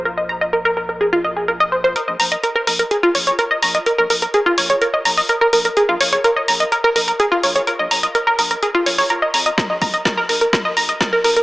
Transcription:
<<
  \new Staff \with { instrumentName = "Synth arpeggio sound" } { \time 4/4 \key bes \minor \tempo 4 = 126 bes'16 ees''16 bes''16 ees''16 bes'16 bes'16 bes'16 bes'16 aes'16 f'16 ees''16 aes'16 bes'16 ees''16 c''16 c''16 | bes'16 ees''16 bes''16 ees''16 bes'16 bes'16 bes'16 bes'16 aes'16 f'16 des''16 des''16 bes'16 ees''16 bes''16 ees''16 | bes'16 bes'16 bes'16 bes'16 aes'16 f'16 des''16 des''16 bes'16 ees''16 bes''16 ees''16 bes'16 bes'16 bes'16 bes'16 | aes'16 f'16 des''16 des''16 bes'16 ees''16 bes''16 ees''16 bes'16 bes'16 bes'16 bes'16 aes'16 f'16 des''16 des''16 |
bes'16 ees''16 bes''16 ees''16 bes'16 bes'16 bes'16 bes'16 aes'16 f'16 des''16 des''16 bes'16 ees''16 bes''16 ees''16 | bes'16 ees''16 bes''16 ees''16 bes'16 bes'16 bes'16 bes'16 bes'16 ees''16 bes''16 ees''16 bes'16 bes'16 bes'16 bes'16 | }
  \new Staff \with { instrumentName = "Analog synth bass" } { \clef bass \time 4/4 \key bes \minor bes,,1 | r16 bes,,16 bes,,16 r8. bes,,16 r8. bes,,16 r8. bes,,16 r16 | r16 bes,,16 bes,,16 r8. bes,,16 r8. bes,,16 r8. bes,,16 r16 | r16 bes,,16 bes,,16 r8. bes,,16 r8. bes,,16 r8. bes,,16 r16 |
r16 bes,,16 bes,,16 r8. bes,,16 r8. bes,,16 r8. f,16 r16 | r16 bes,,16 bes,,16 r8. bes,,16 r8. bes,,16 r8. bes,,16 r16 | }
  \new DrumStaff \with { instrumentName = "Drums" } \drummode { \time 4/4 r4 r4 r4 r4 | hh8 hho16 hh16 hh8 hho16 hh16 hh8 hho16 hh16 hh8 hho16 hh16 | hh8 hho16 hh16 hh8 hho16 hh16 hh8 hho16 hho16 hh8 hho16 hh16 | hh8 hho16 hh16 hh8 hho16 hh16 hh8 hho16 hh16 hh8 hho16 hh16 |
hh8 hho16 hh16 hh8 hho16 hh16 hh8 hho16 hho16 hh8 hho16 hh16 | <hh bd sn>8 <hho bd>16 hh16 <hh bd sn>8 hho16 hh16 <hh bd sn>8 hho16 hh16 <hh bd sn>8 hho16 hh16 | }
>>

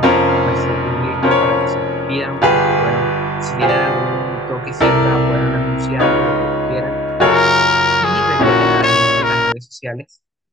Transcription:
<<
  \new Staff \with { instrumentName = "Trumpet" } { \time 6/8 \key bes \lydian \tempo 4. = 50 r2. | r2. | r2. | \key fis \major ais'4 gis'8 fis'8 cis''8 ais'8 | }
  \new Staff \with { instrumentName = "Grand piano" } { \time 6/8 \key bes \lydian <des' f' bes' c''>4. <des' f' bes' c'' des''>4. | <f' g' aes' b'>4. <f' g' aes' c'' d''>4. | <e' a' bes' d''>4. <ees' f' ces'' des''>4. | \key fis \major <eis' fis' gis' ais' cis''>4. <cis' e' fis' a' ais' cis''>4. | }
  \new Staff \with { instrumentName = "Grand piano" } { \clef bass \time 6/8 \key bes \lydian <f,, f,>2. | <g,, g,>2. | <c, c>4. <des, des>4. | \key fis \major <fis,, fis,>4. <ais,, ais,>4. | }
>>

